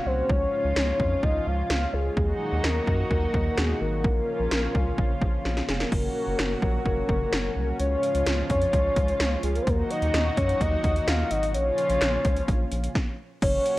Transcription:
0.00 0.28 A#2 medium
0.00 2.13 C#3 medium
0.00 0.28 F#3 medium
0.00 2.13 C#4 medium
0.00 0.28 F#4 medium
0.06 0.22 C2 medium
0.06 0.31 C5 loud
0.29 0.46 C#2 loud
0.29 2.15 G#2 medium
0.29 2.15 F3 medium
0.29 2.15 F4 medium
0.29 0.76 C#5 loud
0.29 kick loud
0.65 0.73 C#2 loud
0.76 0.93 C#2 loud
0.76 1.25 C#5 loud
0.76 snare loud
1.00 1.16 F2 medium
1.00 kick medium
1.23 1.40 C#2 loud
1.23 1.48 D#5 loud
1.23 kick medium
1.47 1.63 C#2 loud
1.47 1.95 F5 loud
1.70 1.87 C#2 loud
1.70 snare loud
1.93 2.10 C#2 medium
1.93 2.65 G#4 loud
2.17 2.33 D#2 loud
2.17 5.88 A#2 medium
2.17 4.03 D#3 medium
2.17 4.03 F#3 medium
2.17 4.03 D#4 medium
2.17 4.03 F#4 medium
2.17 kick loud
2.52 2.60 D#2 loud
2.64 2.80 D#2 medium
2.64 3.10 A#4 loud
2.64 snare loud
2.87 3.04 F#2 medium
2.87 kick medium
3.11 3.27 D#2 loud
3.11 3.52 A#4 loud
3.11 kick medium
3.34 3.50 D#2 loud
3.34 kick medium
3.52 3.59 A#4 medium
3.58 3.74 D#2 loud
3.58 3.81 G#4 medium
3.58 snare loud
3.81 4.06 G#1 medium
3.81 5.41 A#4 loud
4.04 4.21 A#1 loud
4.04 5.90 C#3 medium
4.04 5.90 F3 medium
4.04 5.90 C#4 medium
4.04 5.90 F4 medium
4.04 kick loud
4.40 4.48 A#1 loud
4.51 4.68 A#1 loud
4.51 snare loud
4.75 4.91 C#2 medium
4.75 kick loud
4.98 5.15 A#1 loud
4.98 kick medium
5.21 5.38 A#1 loud
5.21 kick medium
5.45 5.62 A#1 loud
5.45 snare medium
5.57 snare medium
5.69 5.85 F1 medium
5.69 5.74 G#4 medium
5.69 snare medium
5.80 6.82 A#4 medium
5.80 snare medium
5.92 6.08 F#1 loud
5.92 7.78 A#2 medium
5.92 9.63 C#3 medium
5.92 7.78 F#3 medium
5.92 9.63 C#4 medium
5.92 7.78 F#4 medium
5.92 kick loud
5.92 crash medium
6.27 6.35 F#1 medium
6.39 6.55 F#1 medium
6.39 snare loud
6.62 6.79 A#1 medium
6.62 kick medium
6.86 7.02 F#1 loud
6.86 7.76 A#4 loud
6.86 kick medium
7.09 7.25 F#1 medium
7.09 kick medium
7.33 7.49 F#1 loud
7.33 snare loud
7.56 7.73 C2 medium
7.79 7.96 C#2 loud
7.79 9.65 G#2 medium
7.79 9.65 F3 medium
7.79 9.65 F4 medium
7.79 8.46 C#5 loud
7.79 closed hi-hat medium
8.03 closed hi-hat medium
8.15 8.23 C#2 loud
8.15 closed hi-hat soft
8.26 8.43 C#2 loud
8.26 snare loud
8.26 closed hi-hat medium
8.50 8.66 F2 medium
8.50 9.40 C#5 loud
8.50 kick medium
8.50 closed hi-hat medium
8.62 closed hi-hat medium
8.73 8.90 C#2 loud
8.73 kick medium
8.73 closed hi-hat medium
8.96 9.13 C#2 loud
8.96 kick medium
8.96 closed hi-hat medium
9.08 closed hi-hat soft
9.20 9.37 C#2 loud
9.20 snare loud
9.20 closed hi-hat medium
9.43 9.60 C#2 medium
9.43 9.57 G#4 medium
9.43 closed hi-hat medium
9.55 9.64 A#4 loud
9.55 closed hi-hat soft
9.62 9.71 C5 medium
9.67 9.83 D#2 loud
9.67 11.53 A#2 medium
9.67 11.53 D#3 medium
9.67 11.53 F#3 medium
9.67 11.53 D#4 medium
9.67 11.53 F#4 medium
9.67 9.92 A#4 loud
9.67 kick loud
9.67 closed hi-hat medium
9.90 10.37 D#5 loud
9.90 closed hi-hat medium
10.02 10.10 D#2 loud
10.02 closed hi-hat medium
10.14 10.30 D#2 loud
10.14 snare loud
10.14 closed hi-hat medium
10.37 10.54 F#2 medium
10.37 10.62 C#5 loud
10.37 kick loud
10.37 closed hi-hat medium
10.49 closed hi-hat medium
10.61 10.77 D#2 loud
10.61 11.09 D#5 loud
10.61 kick medium
10.61 closed hi-hat medium
10.84 11.01 D#2 loud
10.84 kick loud
10.84 closed hi-hat medium
10.96 closed hi-hat soft
11.07 11.24 D#2 loud
11.07 11.32 F5 loud
11.07 snare loud
11.07 closed hi-hat medium
11.31 11.56 G#1 loud
11.31 11.54 D#5 loud
11.31 closed hi-hat medium
11.43 closed hi-hat soft
11.54 11.71 A#1 loud
11.54 12.94 A#2 medium
11.54 12.94 C#3 medium
11.54 12.94 F3 medium
11.54 12.94 C#4 medium
11.54 12.94 F4 medium
11.54 12.91 C#5 loud
11.54 closed hi-hat medium
11.78 closed hi-hat medium
11.90 11.98 A#1 loud
11.90 closed hi-hat medium
12.01 12.18 A#1 loud
12.01 snare loud
12.01 clap medium
12.01 closed hi-hat medium
12.25 12.41 C#2 medium
12.25 kick loud
12.25 closed hi-hat medium
12.36 closed hi-hat medium
12.48 12.65 A#1 loud
12.48 kick medium
12.48 closed hi-hat medium
12.71 12.88 A#1 loud
12.71 closed hi-hat medium
12.84 closed hi-hat soft
12.95 kick loud
12.95 snare medium
13.42 13.58 F#1 loud
13.42 13.78 A#2 medium
13.42 13.78 C#3 medium
13.42 13.78 F#3 medium
13.42 13.78 C#4 medium
13.42 13.78 F#4 medium
13.42 13.78 C#5 loud
13.42 kick loud
13.42 closed hi-hat medium
13.42 crash loud
13.65 closed hi-hat medium

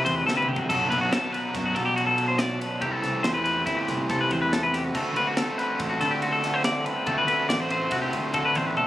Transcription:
0.00 0.67 C3 medium
0.00 0.68 E3 medium
0.00 0.70 A3 loud
0.00 0.68 C4 loud
0.00 0.68 E4 loud
0.05 0.25 E2 medium
0.05 0.16 C5 medium
0.05 kick medium
0.05 ride medium
0.16 0.26 B4 medium
0.26 0.46 D2 medium
0.26 0.37 A4 medium
0.26 snare medium
0.37 0.48 B4 medium
0.42 mid tom medium
0.48 0.67 C2 medium
0.48 0.58 G4 medium
0.56 0.69 F#4 medium
0.56 floor tom loud
0.69 0.90 B1 medium
0.69 2.81 B2 loud
0.69 2.81 F#3 loud
0.69 2.82 B3 loud
0.69 2.82 D4 medium
0.69 2.82 F#4 loud
0.69 0.90 A4 medium
0.69 kick loud
0.69 crash loud
0.90 1.10 B1 loud
0.90 1.01 B4 medium
0.90 ride medium
1.01 1.12 F#4 medium
1.12 1.32 A4 medium
1.12 snare loud
1.12 ride loud
1.32 1.54 B4 medium
1.32 ride medium
1.55 1.74 F#2 medium
1.55 kick loud
1.55 snare soft
1.55 ride loud
1.66 1.75 F#4 medium
1.75 2.57 B2 medium
1.75 1.85 A4 medium
1.75 kick medium
1.75 ride medium
1.85 1.96 G4 medium
1.96 2.06 F#4 medium
1.96 ride loud
2.07 2.27 A4 medium
2.18 ride medium
2.28 2.38 C5 medium
2.38 2.60 D5 medium
2.38 snare loud
2.38 ride loud
2.60 2.82 B4 medium
2.60 ride medium
2.81 3.02 C2 medium
2.81 4.93 C3 medium
2.81 4.94 E3 loud
2.81 4.94 A3 loud
2.81 4.95 C4 loud
2.81 4.94 E4 loud
2.81 2.91 G4 medium
2.81 kick loud
2.81 ride loud
2.91 3.01 A4 medium
3.02 3.23 C2 medium
3.02 3.24 A4 medium
3.02 snare soft
3.02 ride medium
3.23 3.64 E2 loud
3.23 3.34 C5 medium
3.23 snare loud
3.23 ride loud
3.34 3.43 B4 medium
3.44 3.65 B4 medium
3.44 ride medium
3.66 3.87 G1 medium
3.66 3.77 E4 medium
3.66 kick loud
3.66 snare soft
3.66 ride loud
3.77 3.99 G4 medium
3.88 4.08 C2 medium
3.88 kick medium
3.88 snare soft
3.88 ride medium
4.10 4.30 C3 medium
4.10 4.21 A4 medium
4.10 kick loud
4.10 snare soft
4.10 ride loud
4.21 4.31 B4 medium
4.31 4.91 E2 medium
4.31 4.41 C5 medium
4.31 kick medium
4.31 ride medium
4.42 4.52 B4 medium
4.53 4.63 A4 medium
4.53 snare loud
4.53 ride loud
4.63 4.74 B4 medium
4.74 4.84 G4 medium
4.74 snare soft
4.74 ride medium
4.84 4.95 F#4 medium
4.94 5.15 D2 medium
4.94 7.05 D3 loud
4.94 7.06 A3 loud
4.94 7.06 C4 loud
4.94 7.09 F#4 loud
4.94 5.16 A4 medium
4.94 kick loud
4.94 crash loud
5.15 5.36 D2 loud
5.15 5.27 B4 medium
5.15 ride medium
5.27 5.37 F#4 medium
5.37 5.58 A4 medium
5.37 snare loud
5.37 ride loud
5.58 5.80 B4 medium
5.58 snare soft
5.58 ride medium
5.80 6.00 A1 medium
5.80 kick loud
5.80 ride loud
5.90 6.01 F#4 medium
6.01 6.82 D3 loud
6.01 6.11 A4 medium
6.01 kick medium
6.01 snare soft
6.01 ride medium
6.11 6.22 G4 medium
6.22 6.33 F#4 medium
6.22 ride loud
6.33 6.54 A4 medium
6.44 snare soft
6.44 ride medium
6.54 6.64 C5 medium
6.64 6.85 D5 medium
6.64 snare loud
6.64 ride loud
6.85 7.07 B4 medium
6.85 ride medium
7.06 7.27 D2 medium
7.06 8.86 D3 loud
7.06 8.86 A3 loud
7.06 8.86 C4 medium
7.06 8.86 F#4 loud
7.06 7.17 A4 medium
7.06 kick loud
7.06 ride medium
7.18 7.27 B4 medium
7.27 7.47 D2 medium
7.27 7.48 B4 medium
7.27 ride medium
7.49 7.89 A1 loud
7.49 7.60 D5 medium
7.49 snare loud
7.49 ride loud
7.60 7.70 C5 medium
7.70 7.92 C5 medium
7.70 ride medium
7.91 8.12 C2 medium
7.91 8.01 F#4 medium
7.91 kick loud
7.91 ride loud
8.02 8.23 G4 medium
8.13 8.33 D2 medium
8.13 kick medium
8.13 ride medium
8.34 8.54 D3 medium
8.34 8.45 A4 medium
8.34 kick loud
8.34 ride loud
8.45 8.56 B4 medium
8.55 8.76 A1 medium
8.55 8.66 C5 medium
8.55 kick medium
8.55 ride medium
8.66 8.77 B4 medium
8.77 8.86 B1 medium
8.77 8.86 A4 medium
8.77 kick medium

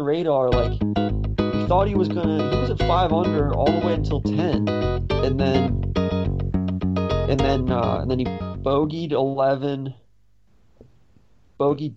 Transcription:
0.52 0.74 G#1 loud
0.52 0.71 F#4 medium
0.52 0.67 B4 medium
0.52 0.66 D#5 loud
0.67 muted clean electric guitar stroke soft
0.81 0.93 G#2 medium
0.81 muted clean electric guitar stroke soft
0.96 1.06 G#2 medium
0.96 1.08 F#4 soft
0.96 1.08 B4 medium
0.96 1.09 F5 medium
1.09 1.32 G#1 medium
1.09 muted clean electric guitar stroke soft
1.24 muted clean electric guitar stroke soft
1.38 1.50 G#2 medium
1.38 1.53 F#4 medium
1.38 1.52 B4 medium
1.38 1.52 D#5 medium
1.53 1.64 G#2 medium
1.53 1.65 F#4 medium
1.53 1.65 B4 medium
1.53 1.65 D#5 medium
1.66 1.89 G#1 loud
1.66 muted clean electric guitar stroke soft
1.81 muted clean electric guitar stroke soft
1.95 2.17 G#2 loud
2.10 muted clean electric guitar stroke medium
2.23 2.46 G#2 loud
2.23 muted clean electric guitar stroke soft
2.39 2.50 F#4 soft
2.39 2.51 B4 soft
2.39 2.52 D#5 medium
2.52 2.75 G1 medium
2.52 2.71 F#4 medium
2.52 2.67 B4 medium
2.52 2.66 D#5 loud
2.67 muted clean electric guitar stroke soft
2.80 3.03 G#1 loud
2.80 3.00 F#4 medium
2.80 2.95 B4 medium
2.80 2.95 F5 loud
2.95 muted clean electric guitar stroke soft
3.10 3.22 G#2 loud
3.10 muted clean electric guitar stroke soft
3.24 3.36 G#2 medium
3.24 3.37 F#4 medium
3.24 3.37 B4 medium
3.24 3.37 D#5 medium
3.38 3.61 G#1 medium
3.38 muted clean electric guitar stroke soft
3.53 muted clean electric guitar stroke soft
3.66 3.79 G#2 loud
3.66 3.82 F#4 medium
3.66 3.81 B4 medium
3.66 3.81 F5 medium
3.81 3.93 G#2 medium
3.81 3.94 F#4 medium
3.81 3.94 B4 medium
3.81 3.95 D#5 medium
3.95 4.18 G#1 loud
3.95 muted clean electric guitar stroke soft
4.11 muted clean electric guitar stroke soft
4.25 4.47 G#2 medium
4.39 muted clean electric guitar stroke soft
4.53 4.84 G#2 medium
4.53 muted clean electric guitar stroke medium
4.67 4.80 F#4 medium
4.67 4.81 B4 medium
4.67 4.81 D#5 medium
4.81 5.04 F1 medium
4.81 4.97 F#4 medium
4.81 4.96 B4 medium
4.81 4.96 D#5 medium
4.97 muted clean electric guitar stroke soft
5.10 5.33 F#1 medium
5.10 5.30 G#4 loud
5.10 5.25 A#4 medium
5.10 5.24 D#5 loud
5.25 muted clean electric guitar stroke soft
5.39 5.51 F#2 loud
5.39 muted clean electric guitar stroke soft
5.55 5.65 F#2 medium
5.55 5.66 G#4 medium
5.55 5.66 A#4 medium
5.55 5.67 F5 medium
5.67 5.90 F#1 loud
5.67 muted clean electric guitar stroke soft
5.83 muted clean electric guitar stroke soft
5.96 6.08 F#2 medium
5.96 6.10 G#4 medium
5.96 6.10 A#4 medium
5.96 6.09 D#5 medium
6.11 6.22 F#2 medium
6.11 6.23 G#4 medium
6.11 6.24 A#4 medium
6.11 6.24 D#5 medium
6.25 6.47 F#1 loud
6.25 muted clean electric guitar stroke soft
6.40 muted clean electric guitar stroke soft
6.54 6.76 F#2 loud
6.68 muted clean electric guitar stroke soft
6.81 7.05 F#2 medium
6.81 muted clean electric guitar stroke soft
6.96 7.08 G#4 soft
6.96 7.09 A#4 medium
6.96 7.10 D#5 medium
7.10 7.33 F1 medium
7.10 7.30 G#4 medium
7.10 7.25 A#4 medium
7.10 7.24 D#5 loud
7.26 muted clean electric guitar stroke soft
7.39 7.62 F#1 medium
7.39 7.58 G#4 medium
7.39 7.54 A#4 loud
7.39 7.54 F5 loud
7.54 muted clean electric guitar stroke soft
7.67 7.80 F#2 loud
7.67 muted clean electric guitar stroke soft
7.83 7.94 F#2 loud
7.83 7.96 G#4 medium
7.83 7.96 A#4 medium
7.83 7.96 D#5 medium
7.97 8.19 F#1 medium
7.97 muted clean electric guitar stroke soft
8.11 muted clean electric guitar stroke medium
8.25 8.37 F#2 loud
8.25 8.41 G#4 medium
8.25 8.40 A#4 medium
8.25 8.40 F5 medium
8.40 8.51 F#2 medium
8.40 8.53 G#4 soft
8.40 8.54 A#4 soft
8.40 8.54 D#5 medium
8.54 8.76 F#1 loud
8.54 muted clean electric guitar stroke soft
8.70 muted clean electric guitar stroke soft
8.83 9.05 F#2 medium
8.98 muted clean electric guitar stroke soft
9.11 9.34 F#2 medium
9.11 muted clean electric guitar stroke soft
9.26 9.39 G#4 medium
9.26 9.40 A#4 medium
9.26 9.40 D#5 medium
9.40 9.62 F1 medium
9.40 9.56 G#4 medium
9.40 9.55 A#4 medium
9.40 9.54 D#5 medium
9.56 muted clean electric guitar stroke soft

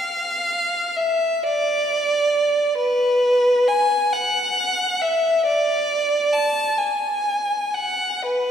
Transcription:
0.00 0.99 F5 medium
0.97 1.43 E5 medium
1.43 2.78 D5 medium
2.77 3.67 B4 loud
3.68 4.13 G#5 medium
4.13 5.03 F#5 medium
5.01 5.47 E5 medium
5.46 6.31 D5 medium
6.33 6.78 A5 medium
6.78 7.75 G#5 medium
7.74 8.26 F#5 medium
8.25 8.51 B4 medium

